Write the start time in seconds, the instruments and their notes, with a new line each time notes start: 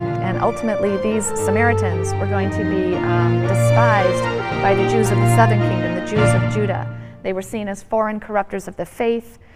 Already playing: double bass section A#1, cello section A#2, timpani A#2, clarinet F4, trumpet section F4, french horn section F4, violin section F5, flute F5
0.05 viola section D4 F4, violin section A#5
0.31 double bass section A#1, cello section A#2, viola section D4 F4, trumpet section D5, clarinet D5, french horn section D5, violin section A#5 D6, flute D6
0.59 viola section D4 F4, violin section A#5
0.84 double bass section G#1, cello section G#2, viola section D4 F4, clarinet C5, trumpet section C5, french horn section C5, violin section A#5 C6, flute C6
1.10 viola section D4 F4, clarinet A#4, trumpet section A#4, french horn section A#4, violin section A#5, flute A#5
1.24 trumpet section A4, clarinet A4, violin section A5, flute A5
1.28 french horn section A4
1.37 double bass section G1, cello section G2, viola section D#4 G4, violin section A#5
1.63 viola section D#4 G4, violin section A#5
1.88 double bass section G1, cello section G2, viola section D#4 G4, french horn section G4, trumpet section G4, clarinet G4, flute G5, violin section G5 A#5
2.14 viola section D#4 G4, violin section A#5
2.39 double bass section F1, cello section F2, viola section C4 A4, trumpet section D#4, french horn section D#4, clarinet D#4, violin section D#5 C6, flute D#5
2.65 viola section C4 A4, violin section C6
2.91 double bass section A#1, cello section A#2, timpani A#2, viola section D4 A#4, french horn section F4, trumpet section F4, clarinet F4, violin section F5 A#5, flute F5
3.19 viola section D4 A#4, violin section A#5
3.44 double bass section A#1, cello section A#2, viola section D4 A#4, french horn section D5, trumpet section D5, clarinet D5, violin section A#5 D6, flute D6
3.70 viola section D4 A#4, violin section A#5
3.96 double bass section A#1, cello section A#2, viola section D4 A#4, french horn section C5, clarinet C5, trumpet section C5, violin section A#5 C6, flute C6
4.23 viola section D4 A#4, trumpet section A#4, french horn section A#4, clarinet A#4, flute A#5, violin section A#5
4.38 trumpet section G4, clarinet G4, french horn section G4, violin section G5, flute G5
4.50 double bass section A#1, cello section A#2, timpani A#2, viola section D#4 A#4, violin section A#5
4.78 viola section D#4 A#4, violin section A#5
5.04 double bass section A#1, cello section A#2, viola section D#4 A#4, trumpet section F4, clarinet F4, french horn section F4, flute F5, violin section F5 A#5
5.32 viola section D#4 A#4, violin section A#5
5.59 double bass section A#1, cello section A#2, viola section D#4 A#4, trumpet section D#4, clarinet D#4, french horn section D#4, flute D#5, violin section D#5 A#5
5.88 viola section D#4 A#4, violin section A#5
6.15 double bass section A#1, cello section A#2, timpani A#2, french horn section D4, viola section F4 A#4, flute D5, trumpet section D5, violin section D5 F5, clarinet D5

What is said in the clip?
And ultimately, these Samaritans were going to be um, despised by the Jews of the southern kingdom, the Jews of Judah. They were seen as foreign corrupters of the faith.